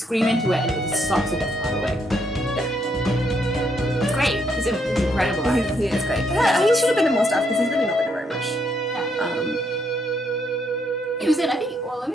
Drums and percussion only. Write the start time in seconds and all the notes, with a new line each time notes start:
0.21 snare
0.33 high tom
0.45 mid tom
0.69 kick, closed hi-hat
0.93 closed hi-hat
1.05 closed hi-hat
1.16 snare, clap
1.40 kick, closed hi-hat
1.52 closed hi-hat
1.64 kick, closed hi-hat
1.87 kick, closed hi-hat
2.00 closed hi-hat
2.11 snare, clap
2.23 closed hi-hat
2.35 kick, closed hi-hat
2.47 closed hi-hat
2.59 closed hi-hat
2.83 closed hi-hat
2.95 closed hi-hat
3.06 snare, clap
3.19 closed hi-hat
3.30 kick, closed hi-hat
3.43 closed hi-hat
3.54 kick, closed hi-hat
3.78 kick, closed hi-hat
3.90 closed hi-hat
4.01 snare, clap
4.26 kick, closed hi-hat
4.38 closed hi-hat
4.50 closed hi-hat
4.74 closed hi-hat
4.86 closed hi-hat
4.96 snare, clap
5.10 closed hi-hat
5.21 kick, closed hi-hat
5.33 closed hi-hat
5.45 kick, closed hi-hat
5.68 kick, closed hi-hat
5.80 closed hi-hat
5.92 snare, clap
6.03 closed hi-hat
6.16 kick, open hi-hat
6.28 closed hi-hat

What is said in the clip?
scream into it and it just sucks all the sound away. Yeah. It's great. He's a he's incredible actor. he's, he is great. Yeah, he should have been in more stuff because he's really not been in very much. Yeah. Um, He was in. I think. Well,